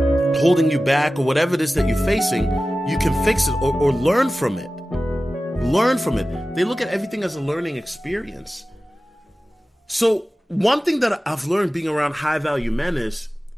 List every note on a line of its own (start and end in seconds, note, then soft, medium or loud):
0.00 0.16 C#2 medium
0.00 1.77 C#3 medium
0.00 1.77 C#4 medium
0.00 1.78 E4 medium
0.00 1.78 B4 medium
0.00 1.33 C#5 loud
0.00 0.02 D#5 medium
0.00 1.22 D#5 medium
1.76 2.13 F#1 loud
1.76 2.21 F#3 medium
1.76 2.22 C#4 medium
1.76 2.22 G#4 medium
1.76 2.23 A4 medium
1.76 2.23 E5 medium
1.76 2.14 E5 loud
2.18 2.59 F#5 medium
2.36 2.55 E1 medium
2.36 2.81 F#3 medium
2.36 2.81 C#4 medium
2.36 2.82 G#4 medium
2.36 2.82 A4 medium
2.36 2.82 E5 medium
2.57 4.53 A5 loud
2.93 3.10 F#3 medium
2.93 3.10 C#4 medium
2.93 3.11 G#4 medium
2.93 3.11 A4 medium
2.93 3.11 E5 medium
2.97 3.32 E1 medium
3.14 3.32 F#3 medium
3.14 3.33 C#4 medium
3.14 3.33 G#4 medium
3.14 3.33 A4 medium
3.14 3.34 E5 medium
3.36 4.10 F1 medium
3.72 4.64 F3 medium
3.72 4.65 C4 medium
3.72 4.65 G4 medium
3.72 4.65 A4 medium
3.72 3.81 D5 medium
3.81 4.69 D#5 medium
4.91 5.29 E1 loud
4.91 5.37 E3 medium
4.91 5.37 B3 medium
4.91 5.37 F#4 medium
4.91 5.38 G#4 medium
4.91 5.30 B4 medium
4.91 5.38 D#5 medium
5.34 5.53 C#5 medium
5.52 5.70 E1 medium
5.52 5.97 E3 medium
5.52 5.98 B3 medium
5.52 5.98 F#4 medium
5.52 5.98 G#4 medium
5.52 5.98 D#5 medium
5.52 5.71 D#5 medium
5.73 6.29 E5 medium
6.10 6.47 F#1 medium
6.10 6.27 E3 medium
6.10 6.27 B3 medium
6.10 6.27 F#4 medium
6.10 6.27 G#4 medium
6.10 6.28 C#5 medium
6.32 7.52 E3 medium
6.32 7.53 B3 medium
6.32 7.53 F#4 medium
6.32 7.53 G#4 medium
6.32 7.54 E5 medium
6.32 6.93 F#5 medium
6.92 7.30 E5 medium
7.32 7.95 E5 loud
7.93 8.88 F#5 loud
8.07 8.45 G#1 medium
8.07 8.53 G#3 medium
8.07 8.53 D#4 medium
8.07 8.53 F#4 medium
8.07 8.54 A#4 medium
8.07 8.54 B4 medium
8.68 8.86 F#1 medium
8.68 9.13 G#3 medium
8.68 9.13 D#4 medium
8.68 9.13 F#4 medium
8.68 9.14 A#4 medium
8.68 9.14 B4 medium
8.89 9.53 G#5 loud
9.24 9.42 G#3 medium
9.24 9.42 D#4 medium
9.24 9.42 F#4 medium
9.24 9.43 A#4 soft
9.24 9.43 C#5 medium
9.28 9.67 F#1 medium
9.46 9.64 G#3 medium
9.46 9.64 D#4 soft
9.46 9.65 F#4 soft
9.46 9.65 A#4 medium
9.46 9.65 B4 medium
9.51 9.67 F#5 medium
9.67 10.41 C#2 medium
9.67 10.46 F5 medium
10.04 10.96 C#3 medium
10.04 10.96 C#4 medium
10.04 10.96 D#4 medium
10.04 10.97 F4 medium
10.04 10.12 A#4 soft
10.13 11.00 B4 medium
10.46 10.81 D#5 medium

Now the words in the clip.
holding you back or whatever it is that you're facing, you can fix it or, or learn from it. Learn from it. They look at everything as a learning experience. So, one thing that I've learned being around high value men is